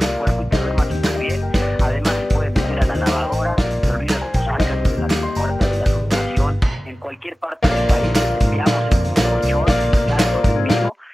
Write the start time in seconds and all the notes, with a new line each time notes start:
Already playing: C2
0.00 A#3 F4 D5, snare, clap, closed hi-hat, tambourine
0.27 A#1, kick, closed hi-hat, tambourine
0.51 C2 C4 G4 D#5, kick, snare, closed hi-hat, tambourine
0.65 D#4 C5
0.78 D4 A#4, kick, closed hi-hat, tambourine
0.90 D#2 A#3 G4, closed hi-hat
1.03 F4 D5, snare, clap, closed hi-hat, tambourine
1.16 G4 D#5
1.28 F#1, closed hi-hat, tambourine
1.42 A#4 G5
1.54 G1 B3 G4 C#5, kick, snare, closed hi-hat, tambourine
1.62 D5
1.79 G#1, kick, closed hi-hat, tambourine
2.05 B3 G4 D5, snare, clap, closed hi-hat, tambourine
2.30 G1, kick, closed hi-hat
2.55 C2 A#3 C4 G4 D5, kick, snare, closed hi-hat, tambourine
2.64 D#5
2.69 D4 A#4
2.81 kick, closed hi-hat, tambourine
2.94 D#2 D#4 C5, closed hi-hat
3.07 F5, snare, clap, closed hi-hat, tambourine
3.21 A#4 G5
3.32 A1, closed hi-hat, tambourine
3.46 D#5 C6
3.57 A#1 A#3 F4 D5, kick, snare, closed hi-hat, tambourine
3.71 closed hi-hat
3.83 C2, kick, closed hi-hat, tambourine
4.09 D5 A#5, snare, clap, closed hi-hat, tambourine
4.21 C5 G#5
4.34 A#1 A#4 G5, kick, closed hi-hat, tambourine
4.46 G#4 F5
4.58 C2 C4 G4 D#5, kick, snare, closed hi-hat, tambourine
4.72 D#4 C5
4.85 D4 A#4, kick, closed hi-hat, tambourine
4.97 D#2 A#3 G4
5.09 F5 D6, snare, clap, closed hi-hat, tambourine
5.23 D#5 C6
5.35 F#1 D5 A#5, closed hi-hat, tambourine
5.49 A#4 G5
5.60 G1 B3 G4 D5, kick, snare, closed hi-hat, tambourine
5.73 closed hi-hat
5.86 G#1, kick, closed hi-hat, tambourine
6.10 B3 G4 F5, snare, clap, closed hi-hat, tambourine
6.36 G1, kick, closed hi-hat, tambourine
6.62 kick, crash
7.63 A#1 D3 F3 A#3 F4 C#5, kick, snare, crash, tambourine
7.70 D5
7.76 closed hi-hat
7.89 kick, closed hi-hat, tambourine
8.02 A#1, snare
8.14 A#3 F4 D5, snare, clap, closed hi-hat, tambourine
8.40 G#2, kick, closed hi-hat, tambourine
8.65 A#2 A#3 F4 D5, snare, closed hi-hat, tambourine
8.91 F2, kick, closed hi-hat, tambourine
9.05 closed hi-hat
9.16 A#1 A#3 F4 C#5, snare, clap, closed hi-hat, tambourine
9.24 D5
9.42 C2, closed hi-hat, tambourine
9.67 A#1 A#3 F4 D5, kick, snare, closed hi-hat, tambourine
9.80 closed hi-hat
9.93 kick, closed hi-hat, tambourine
10.06 A#1, snare
10.17 A#3 F4 C#5 D5, snare, clap, closed hi-hat, tambourine
10.25 D5
10.31 C5
10.43 G#2 D4 A#4, kick, closed hi-hat, tambourine
10.56 C4 G#4
10.68 A#2 A#3 F4 G4 D5, snare, closed hi-hat, tambourine
10.82 G#3 F4